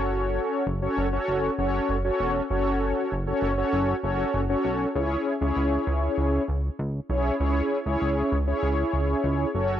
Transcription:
<<
  \new Staff \with { instrumentName = "Analog polysynth" } { \time 4/4 \key cis \phrygian \tempo 4 = 98 <cis' fis' a' cis''>4 r16 <cis' fis' a' cis''>8 <cis' fis' a' cis''>8 r16 <cis' fis' a' cis''>8 r16 <cis' fis' a' cis''>8 r16 | <cis' fis' a' cis''>4 r16 <cis' fis' a' cis''>8 <cis' fis' a' cis''>8 r16 <cis' fis' a' cis''>8 r16 <cis' fis' a' cis''>8 r16 | <cis' e' gis' cis''>8 r16 <cis' e' gis' cis''>4.~ <cis' e' gis' cis''>16 r4 <cis' e' gis' cis''>8 | <cis' e' gis' cis''>8 r16 <cis' e' gis' cis''>8. r16 <cis' e' gis' cis''>4.~ <cis' e' gis' cis''>16 <cis' fis' a' cis''>8 | }
  \new Staff \with { instrumentName = "Analog synth bass" } { \clef bass \time 4/4 \key cis \phrygian fis,,4 fis,,8 fis,,8 fis,,8 fis,,8 fis,,8 e,,8 | fis,,4 fis,,8 fis,,8 fis,,8 fis,,8 fis,,8 b,,8 | cis,8 r16 cis,16 cis,8 cis,8 cis,8 cis,8 cis,8 b,,8 | cis,8 r16 cis,16 cis,8 cis,8 cis,8 cis,8 cis,8 fis,,8 | }
>>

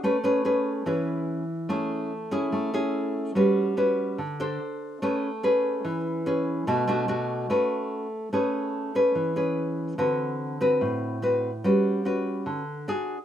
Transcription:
\new Staff \with { instrumentName = "Nylon-string guitar" } { \time 4/4 \key a \major \tempo 4 = 145 << { <cis' gis' b'>8 <cis' gis' b'>8 <cis' gis' b'>4 <cis' gis' b'>4. r8 | <cis' e' gis'>4 r8 <cis' e' gis'>4 <cis' e' gis'>4. | <cis' fis' b'>4 <cis' fis' b'>4 r8 <d' a' c''>4. | <cis' gis' b'>8 r8 <cis' gis' b'>2 <cis' gis' b'>4 |
<a d' fis'>8 <a d' fis'>8 <a d' fis'>4 <cis' fis' b'>4. r8 | <cis' gis' b'>4. <cis' gis' b'>4 <cis' gis' b'>4. | <c' fis' b'>4. <c' fis' b'>4. <c' fis' b'>8 r8 | <cis' fis' b'>4 <cis' fis' b'>4. r8 <d' fis' gis'>8 r8 | } \\ { a2 e2 | a2 a2 | g2 d4 r4 | a2 e2 |
b,2 a2 | a2 e2 | d2 a,2 | g2 d4 r4 | } >> }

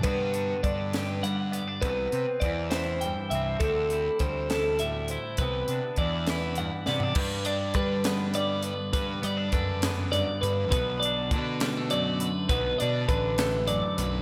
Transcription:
<<
  \new Staff \with { instrumentName = "Clean electric guitar" } { \time 6/8 \key g \major \tempo 4. = 67 b'4 d''8 b'8 fis''8 d''8 | b'4 d''8 c''8 g''8 e''8 | a'4 c''8 a'8 e''8 c''8 | b'4 d''8 b'8 fis''8 d''8 |
b'8 d''8 b'4 d''8 b'8 | b'8 d''8 b'4 d''8 b'8 | b'8 d''8 b'4 d''8 b'8 | b'8 d''8 b'4 d''8 b'8 | }
  \new Staff \with { instrumentName = "Clean electric guitar" } { \time 6/8 \key g \major << { <d b d' fis'>8 d'4 g'4 b16 d'16 | b8 c'4 e'4 c'8 | c'8 e'4 e'4 e'8 | b8 d'4 e'4 b16 d'16 |
r8 d'4 b4. | r8 b16 d'8. b4. | r8 d'4 g16 a4~ a16 | r8 d'4 a4. | } \\ { g,4 d4 g,4 | c4 e4 g,4 | d4 g4 a,4 | c4 e4 g,4 |
g,4 d4 g,4 | g,4 d4 g,4 | b,4 d4 fis,4 | b,4 d4 fis,4 | } >> }
  \new Staff \with { instrumentName = "Picked electric bass" } { \clef bass \time 6/8 \key g \major g,4 g,2 | c,8 c16 r16 e,4. c,8 | d,4 d,2 | c,8 c16 r16 e,4. c8 |
g,4 g2 | g,8 g8 fis,4. g,8 | b,,4 b,2 | b,,8 b,8 a,,4. b,,8 | }
  \new DrumStaff \with { instrumentName = "Drums" } \drummode { \time 6/8 <cymc hh bd>8 hh8 <hh bd>8 <hh sn>8 hh8 hh8 | <hh bd>8 hh8 <hh bd>8 <hh sn>8 hh8 hh8 | <hh bd>8 hh8 <hh bd>8 <hh sn>8 hh8 hh8 | <hh bd>8 hh8 <hh bd>8 <hh sn>8 hh8 sn16 tomfh16 |
<cymc bd>8 hh8 <hh bd>8 <hh sn>8 hh8 hh8 | <hh bd>8 hh8 <hh bd>8 <hh sn>8 hh8 hh8 | <hh bd>8 hh8 <hh bd>8 <hh sn>8 hh8 hh8 | <hh bd>8 hh8 <hh bd>8 <hh sn>8 hh8 hh8 | }
>>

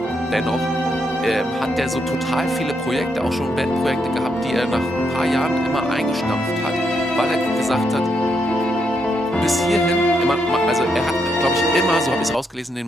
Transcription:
<<
  \new Staff \with { instrumentName = "Violin" } { \time 4/4 \key f \major \tempo 4 = 79 g''2 c''2 | a'4. bes'8 c''4. d''8 | e''2 a'2 | \key d \minor f''4. a''8 bes''2 | }
  \new Staff \with { instrumentName = "Cello" } { \time 4/4 \key f \major g'2 c'2 | a4. bes8 c'4. d'8 | e'2 a2 | \key d \minor f'4. a'8 bes'2 | }
  \new Staff \with { instrumentName = "Violin" } { \time 4/4 \key f \major c'1~ | c'1 | c'1 | \key d \minor d'8 f'4. e'8 d'4. | }
  \new Staff \with { instrumentName = "Grand piano" } { \time 4/4 \key f \major \tuplet 3/2 { e,8 e8 c'8 bes8 c'8 bes8 e,8 e8 c'8 bes8 c'8 bes8 } | \tuplet 3/2 { f,8 c8 f'8 e'8 f'8 a8 f,8 c8 f'8 e'8 f'8 a8 } | \tuplet 3/2 { a,8 f8 f'8 e'8 f'8 a8 a,8 f8 f'8 e'8 f'8 a8 } | \key d \minor \tuplet 3/2 { f,8 f8 f'8 e'8 f'8 a8 f,8 f8 f'8 e'8 f'8 a8 } | }
>>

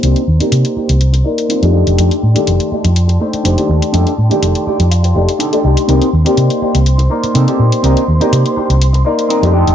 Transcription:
<<
  \new Staff \with { instrumentName = "Violin section" } { \time 4/4 \key c \dorian \tempo 4 = 123 << { c'''1~ | c'''1~ | c'''1~ | c'''1~ |
c'''1 | } \\ { <c'' bes''>2.~ <c'' bes''>8 <d'' g'' a''>8~ | <d'' g'' a''>1~ | <d'' g'' a''>1 | c''1~ |
c''2.~ c''8 <d'' g'' a''>8 | } >> }
  \new Staff \with { instrumentName = "Clean electric guitar" } { \time 4/4 \key c \dorian << { r1 | r1 | r4. d''8 f''4 a''4 | r1 |
r1 | } \\ { <c' ees' c''>8 r16 <c' ees' bes'>16 r2 <c' ees' f'>8 <d' ees' g' a'>8~ | <d' ees' g' a'>8 r16 <d' ees' g' a'>16 r2 <d' ees' g' c''>8 r8 | <d' ees' g' a'>8 r16 <d' ees' g' a'>16 r2 <d' ees' g' a'>8 r8 | <c' ees' bes'>8 r16 <c' ees' g'>16 r2 <c' ees' a'>8 r8 |
<c' ees' bes'>8 r16 <c' ees' bes'>16 r2 <c' ees' bes'>8 <d' ees' g' a'>8 | } >> }
  \new Staff \with { instrumentName = "Grand piano" } { \time 4/4 \key c \dorian <bes d' ees' g'>16 r8 <bes ees' g' d''>8. <bes d' ees' g'>16 r8. <bes ees' bes' d''>8. <a d' ees' g'>8. | <a d' ees' g'>16 r8 <ees a g' d''>8. <a d' ees' g'>16 r8. <a d' ees' c''>8. <ees a g' d''>8. | <a d' ees' g'>16 r8 <ees a g' d''>8. <a d' ees' g'>16 r8. <a d' ees' g'>16 r8 <a d' ees' a'>16 <a d' ees' g'>8 | <bes d' ees' g'>16 r8 <bes ees' g' d''>8. <bes d' ees' g'>16 r8. <bes ees' bes' d''>8. <bes ees' g' d''>8. |
<bes d' ees' g'>16 r8 <bes ees' g' d''>8. <bes d' ees' g'>16 r8. <bes ees' bes' d''>8. <a d' ees' g'>8. | }
  \new Staff \with { instrumentName = "Fingered electric bass" } { \clef bass \time 4/4 \key c \dorian c,16 r16 ees,16 r16 c16 r8 c,8. r8. f,8 f,,16 | f,16 r16 a,16 r16 f,,16 r8 f,8. r8 f,,16 r16 ees,16 r16 | f,16 r16 a,16 r16 f,,16 r8 f,8. f,,16 r8. c,16 r16 | c,16 r16 ees,16 r16 c16 r8 c,8. r8 c16 r16 bes,16 r16 |
c,16 r16 ees,16 r16 c16 r8 c,8. r8. f,8 f,,16 | }
  \new DrumStaff \with { instrumentName = "Drums" } \drummode { \time 4/4 hh16 hh8 hh16 hh16 hh8 hh16 hh16 hh8 hh16 hh16 hh8 hh16 | hh16 hh8 hh16 hh16 hh8 hh16 hh16 hh8 hh16 hh16 hh8 hh16 | hh16 hh8 hh16 hh16 hh8 hh16 hh16 hh8 hh16 hh16 hh8 hh16 | hh16 hh8 hh16 hh16 hh8 hh16 hh16 hh8 hh16 hh16 hh8 hh16 |
hh16 hh8 hh16 hh16 hh8 hh16 hh16 hh8 hh16 hh16 hh8 hh16 | }
>>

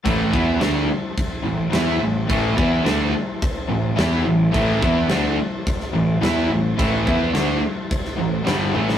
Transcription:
<<
  \new Staff \with { instrumentName = "Tonewheel organ" } { \time 4/4 \key a \minor \tempo 4 = 107 <e' c'' a''>1~ | <e' c'' a''>1~ | <e' c'' a''>1~ | <e' c'' a''>1 | }
  \new Staff \with { instrumentName = "Distorted electric guitar" } { \clef bass \time 4/4 \key a \minor <a, e a>8 <e b e'>8 <d a d'>8 r4 <a, e>8 <e b e'>8 <a, e>8 | <a, e a>8 <e b e'>8 <d a d'>8 r4 <a, e>8 <e b e'>8 <a, e>8 | <a, e a>8 <e b e'>8 <d a d'>8 r4 <a, e>8 <e b e'>8 <a, e>8 | <a, e a>8 <e b e'>8 <d a d'>8 r4 <a, e>8 <g, d g>8 <a, e a>8 | }
  \new Staff \with { instrumentName = "Overdriven electric guitar" } { \clef bass \time 4/4 \key a \minor <a, e a>8 <e b e'>8 <d a d'>8 r4 <a, e>8 <e b e'>8 <a, e>8 | <a, e a>8 <e b e'>8 <d a d'>8 r4 <a, e>8 <e b e'>8 <a, e>8 | <a, e a>8 <e b e'>8 <d a d'>8 r4 <a, e>8 <e b e'>8 <a, e>8 | <a, e a>8 <e b e'>8 <d a d'>8 r4 <a, e>8 <g, d g>8 <a, e a>8 | }
  \new Staff \with { instrumentName = "Overdriven electric guitar" } { \clef bass \time 4/4 \key a \minor <a, e a>8 <e b e'>8 <d a d'>8 r4 <a, e>8 <e b e'>8 <a, e>8 | <a, e a>8 <e b e'>8 <d a d'>8 r4 <a, e>8 <e b e'>8 <a, e>8 | <a, e a>8 <e b e'>8 <d a d'>8 r4 <a, e>8 <e b e'>8 <a, e>8 | <a, e a>8 <e b e'>8 <d a d'>8 r4 <a, e>8 <g, d g>8 <a, e a>8 | }
  \new Staff \with { instrumentName = "Picked electric bass" } { \clef bass \time 4/4 \key a \minor a,,8 e,8 d,8 r4 a,,8 e,8 a,,8 | a,,8 e,8 d,8 r4 a,,8 e,8 a,,8 | a,,8 e,8 d,8 r4 a,,8 e,8 a,,8 | a,,8 e,8 d,8 r4 a,,8 g,,8 a,,8 | }
  \new DrumStaff \with { instrumentName = "Drums" } \drummode { \time 4/4 <cymc bd>8 bd8 <cymc sn>4 <cymc bd>4 <cymc sn>4 | <cymc bd>8 bd8 <cymc sn>4 <cymc bd>4 <cymc sn>4 | <cymc bd>8 bd8 <cymc sn>4 <cymc bd>16 sn8. <cymc sn>4 | <cymc bd>8 bd8 <cymc sn>4 <cymc bd>16 sn8. <cymc sn>8 tommh16 sn16 | }
>>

